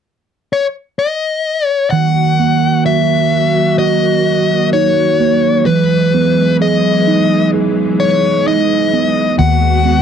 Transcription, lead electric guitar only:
0.53 0.65 C#5 medium
0.99 1.67 D#5 medium
1.67 1.90 C#5 medium
1.91 2.85 F#5 medium
2.86 3.76 E5 medium
3.79 4.69 D#5 medium
4.73 5.66 C#5 medium
5.66 6.56 B4 medium
6.62 7.50 D#5 medium
8.00 8.47 C#5 medium
8.48 9.35 D#5 medium
9.39 10.02 F#5 medium

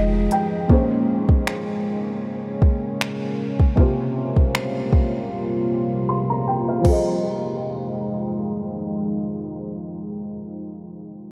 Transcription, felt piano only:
0.00 0.65 F3 medium
0.00 0.65 C4 medium
0.00 0.66 G4 medium
0.00 0.66 G#4 medium
0.00 0.29 D#5 medium
0.32 0.67 G5 medium
0.68 3.72 A#2 medium
0.68 3.73 A#3 medium
0.68 3.74 C#4 medium
0.68 3.74 G#4 medium
0.73 3.75 C5 medium
3.76 6.80 C3 medium
3.76 6.81 A#3 medium
3.76 6.81 F4 medium
3.76 6.82 G4 medium
3.81 6.83 C5 medium
6.09 6.28 C6 medium
6.30 6.46 A#5 medium
6.47 6.67 G5 medium
6.68 7.04 F5 medium
6.81 10.29 F3 medium
6.81 10.31 C4 medium
6.86 10.34 G4 medium
6.86 10.36 G#4 medium
6.91 10.39 D#5 medium

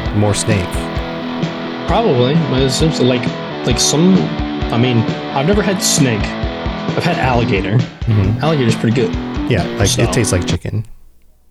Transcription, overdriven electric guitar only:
0.06 0.29 E3 medium
0.06 0.31 G#3 loud
0.06 0.31 B3 loud
0.06 0.31 E4 loud
0.30 0.51 E3 medium
0.30 0.52 G#3 medium
0.30 0.53 B3 medium
0.30 0.54 E4 loud
0.52 0.72 E3 medium
0.52 0.73 G#3 medium
0.52 0.74 B3 loud
0.52 0.75 E4 loud
0.73 0.95 E3 medium
0.73 0.96 G#3 medium
0.73 0.97 B3 medium
0.73 0.98 E4 loud
0.96 1.20 E3 loud
0.96 1.20 G#3 loud
0.96 1.20 B3 loud
0.96 1.21 E4 loud
1.21 1.40 E3 medium
1.21 1.41 G#3 medium
1.21 1.41 B3 medium
1.21 1.42 E4 medium
1.41 1.64 E3 medium
1.41 1.65 G#3 medium
1.41 1.66 B3 loud
1.41 1.66 E4 medium
1.65 1.86 E3 medium
1.65 1.87 G#3 medium
1.65 1.88 B3 medium
1.65 1.88 E4 loud
1.87 2.11 E3 loud
1.87 2.11 G#3 medium
1.87 2.12 B3 loud
1.87 2.13 E4 loud
2.12 2.32 E3 medium
2.12 2.33 G#3 medium
2.12 2.34 B3 medium
2.12 2.35 E4 medium
2.33 2.57 E3 medium
2.33 2.58 G#3 medium
2.33 2.58 B3 medium
2.33 2.59 E4 loud
2.58 2.80 E3 medium
2.58 2.81 G#3 medium
2.58 2.81 B3 medium
2.58 2.82 E4 loud
2.81 3.02 E3 medium
2.81 3.03 G#3 medium
2.81 3.04 B3 loud
2.81 3.04 E4 loud
3.03 3.25 E3 medium
3.03 3.25 G#3 medium
3.03 3.26 B3 medium
3.03 3.28 E4 loud
3.26 3.47 E3 medium
3.26 3.47 G#3 medium
3.26 3.47 B3 loud
3.26 3.48 E4 loud
3.50 3.70 D3 medium
3.50 3.70 A3 medium
3.50 3.72 D4 loud
3.50 3.72 F#4 loud
3.71 3.94 D3 loud
3.71 3.94 A3 medium
3.71 3.95 D4 loud
3.71 3.96 F#4 loud
3.95 4.15 D3 medium
3.95 4.16 A3 medium
3.95 4.16 D4 loud
3.95 4.17 F#4 loud
4.16 4.37 D3 medium
4.16 4.38 A3 medium
4.16 4.39 D4 loud
4.16 4.39 F#4 medium
4.38 4.59 D3 medium
4.38 4.60 A3 medium
4.38 4.61 D4 medium
4.38 4.61 F#4 medium
4.60 4.83 D3 loud
4.60 4.83 A3 medium
4.60 4.84 D4 loud
4.60 4.85 F#4 loud
4.84 5.06 D3 medium
4.84 5.06 A3 medium
4.84 5.07 D4 loud
4.84 5.07 F#4 medium
5.07 5.29 D3 medium
5.07 5.30 A3 medium
5.07 5.31 D4 medium
5.07 5.31 F#4 medium
5.30 5.51 D3 medium
5.30 5.51 A3 medium
5.30 5.52 D4 medium
5.30 5.52 F#4 medium
5.54 5.75 A2 medium
5.54 5.76 E3 medium
5.54 5.77 A3 loud
5.54 5.77 C#4 loud
5.54 5.77 E4 loud
5.77 5.97 A2 medium
5.77 5.98 E3 medium
5.77 5.99 A3 medium
5.77 5.99 C#4 medium
5.77 6.00 E4 loud
5.98 6.18 A2 medium
5.98 6.19 E3 loud
5.98 6.21 A3 loud
5.98 6.20 C#4 loud
5.98 6.21 E4 medium
6.20 6.41 A2 medium
6.20 6.41 E3 medium
6.20 6.42 A3 medium
6.20 6.42 C#4 medium
6.20 6.42 E4 medium
6.43 6.65 E3 medium
6.43 6.66 G#3 medium
6.43 6.66 B3 loud
6.43 6.67 E4 loud
6.66 6.87 E3 medium
6.66 6.87 G#3 medium
6.66 6.89 B3 medium
6.66 6.89 E4 loud
6.88 7.09 E3 medium
6.88 7.10 G#3 medium
6.88 7.11 B3 medium
6.88 7.11 E4 medium
7.10 7.31 E3 medium
7.10 7.32 G#3 medium
7.10 7.33 B3 medium
7.10 7.33 E4 loud
7.32 7.54 E2 medium
7.32 7.54 B2 medium
7.32 7.55 E3 loud
7.54 7.66 G2 medium
7.54 7.66 D3 loud
7.67 muted overdriven electric guitar stroke medium
8.11 8.22 E2 medium
8.11 8.23 B2 loud
8.24 8.42 E2 medium
8.24 8.43 B2 medium
8.45 8.79 A2 medium
8.45 8.79 E3 medium
8.45 8.80 A3 medium
8.82 muted overdriven electric guitar stroke medium
8.91 9.02 G2 medium
8.91 9.02 D3 medium
9.02 9.36 E2 medium
9.02 9.37 B2 loud
9.02 9.37 E3 loud
9.36 9.47 G2 medium
9.36 9.48 D3 loud
9.49 9.60 E2 medium
9.49 9.60 B2 medium
9.62 9.83 A#2 loud
9.62 9.83 F3 loud
9.62 9.83 A#3 loud
9.83 10.01 E2 medium
9.83 10.01 B2 medium
10.07 10.55 E2 medium
10.07 10.55 B2 loud
10.07 10.55 E3 loud

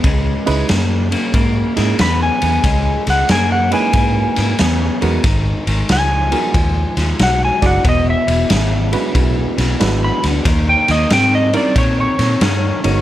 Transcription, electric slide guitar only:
0.00 0.46 B4 medium
2.01 2.21 B5 loud
2.23 3.06 G#5 loud
3.10 3.30 F#5 medium
3.31 3.51 G#5 medium
3.52 3.72 F#5 medium
3.74 4.99 G#5 medium
5.92 7.17 G#5 loud
7.23 7.42 F#5 loud
7.45 7.64 G#5 medium
7.66 7.86 F#5 medium
7.89 8.08 D#5 loud
8.10 9.35 E5 medium
10.04 10.24 B5 loud
10.69 10.89 G5 loud
10.91 11.11 D#5 medium
11.13 11.33 G5 loud
11.35 11.55 D#5 medium
11.57 11.77 D5 medium
11.78 11.98 C#5 loud
12.00 13.01 C#5 loud

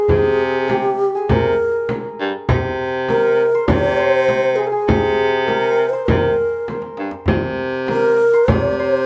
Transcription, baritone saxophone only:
0.09 1.12 C3 medium
1.29 1.55 C3 medium
2.20 2.32 G2 medium
2.49 3.52 C3 medium
3.69 4.72 C3 medium
4.88 5.92 C3 medium
6.08 6.34 C3 medium
6.99 7.12 G2 medium
7.28 8.32 C3 medium
8.49 9.05 C3 medium

